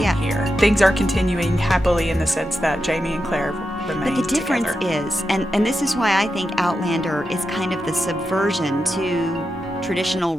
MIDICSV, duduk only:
0, 0, Header, 1, 2, 480
1, 0, Start_track
1, 0, Tempo, 555556
1, 29, Time_signature, 4, 2, 24, 8
1, 8804, End_track
2, 0, Start_track
2, 0, Title_t, "Duduk"
2, 0, Program_c, 0, 69
2, 32, Note_on_c, 0, 61, 106
2, 1470, Note_off_c, 0, 61, 0
2, 1956, Note_on_c, 0, 61, 80
2, 2249, Note_on_c, 0, 65, 60
2, 2262, Note_off_c, 0, 61, 0
2, 2325, Note_on_c, 0, 63, 84
2, 2338, Note_off_c, 0, 65, 0
2, 2799, Note_off_c, 0, 63, 0
2, 2804, Note_on_c, 0, 65, 88
2, 2903, Note_on_c, 0, 66, 107
2, 2916, Note_off_c, 0, 65, 0
2, 3866, Note_off_c, 0, 66, 0
2, 3871, Note_on_c, 0, 65, 90
2, 4093, Note_off_c, 0, 65, 0
2, 4103, Note_on_c, 0, 63, 83
2, 4552, Note_off_c, 0, 63, 0
2, 4835, Note_on_c, 0, 61, 86
2, 5552, Note_on_c, 0, 63, 94
2, 5565, Note_off_c, 0, 61, 0
2, 6163, Note_on_c, 0, 65, 90
2, 6176, Note_off_c, 0, 63, 0
2, 6514, Note_on_c, 0, 66, 103
2, 6527, Note_off_c, 0, 65, 0
2, 6751, Note_off_c, 0, 66, 0
2, 6756, Note_on_c, 0, 65, 104
2, 7237, Note_on_c, 0, 63, 89
2, 7250, Note_off_c, 0, 65, 0
2, 7463, Note_off_c, 0, 63, 0
2, 7468, Note_on_c, 0, 63, 82
2, 7714, Note_on_c, 0, 61, 84
2, 7727, Note_off_c, 0, 63, 0
2, 8804, Note_off_c, 0, 61, 0
2, 8804, End_track
0, 0, End_of_file